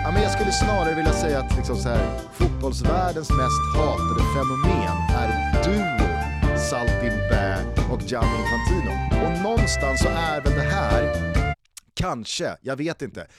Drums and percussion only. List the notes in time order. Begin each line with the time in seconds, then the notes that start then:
0.16 kick, closed hi-hat, cabasa
0.39 closed hi-hat, cabasa
0.60 kick, cross-stick, closed hi-hat, cabasa
0.84 cabasa
1.05 kick, closed hi-hat, cabasa
1.29 closed hi-hat, cabasa
1.50 kick, closed hi-hat, cabasa
1.73 cabasa
1.95 kick, open hi-hat, cabasa
2.18 closed hi-hat, cabasa
2.40 kick, cross-stick, closed hi-hat, cabasa
2.63 cabasa
2.85 kick, closed hi-hat, cabasa
3.08 closed hi-hat, cabasa
3.30 kick, closed hi-hat, cabasa
3.52 cabasa
3.74 kick, closed hi-hat, cabasa
3.97 closed hi-hat, cabasa
4.18 kick, cross-stick, closed hi-hat, cabasa
4.42 cabasa
4.63 kick, closed hi-hat, cabasa
4.87 closed hi-hat, cabasa
5.08 kick, closed hi-hat, cabasa
5.31 cabasa
5.53 kick, closed hi-hat, cabasa
5.76 closed hi-hat, cabasa
5.98 kick, cross-stick, closed hi-hat, cabasa
6.21 cabasa
6.43 kick, closed hi-hat, cabasa
6.66 closed hi-hat, cabasa
6.87 kick, closed hi-hat, cabasa
7.10 cabasa
7.32 kick, closed hi-hat, cabasa
7.56 closed hi-hat, cabasa
7.76 kick, cross-stick, closed hi-hat, cabasa
8.01 cabasa
8.22 kick, open hi-hat, cabasa
8.45 closed hi-hat, cabasa
8.67 kick, closed hi-hat, cabasa
8.91 cabasa
9.11 kick, closed hi-hat, cabasa
9.35 closed hi-hat, cabasa
9.57 kick, cross-stick, closed hi-hat, cabasa
9.80 cabasa
10.01 kick, open hi-hat, cabasa
10.25 closed hi-hat, cabasa
10.46 kick, closed hi-hat, cabasa
10.69 cabasa
10.90 kick, cross-stick, closed hi-hat, cabasa
11.13 closed hi-hat, cabasa
11.34 kick, cross-stick, closed hi-hat, cabasa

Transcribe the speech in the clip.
Ja, men jag skulle snarare vilja säga att liksom så här, fotbollsvärldens mest hatade fenomen är duon Saltin Bä och Gianni Infantino. Och någonstans så är väl det här Kanske, jag vet inte.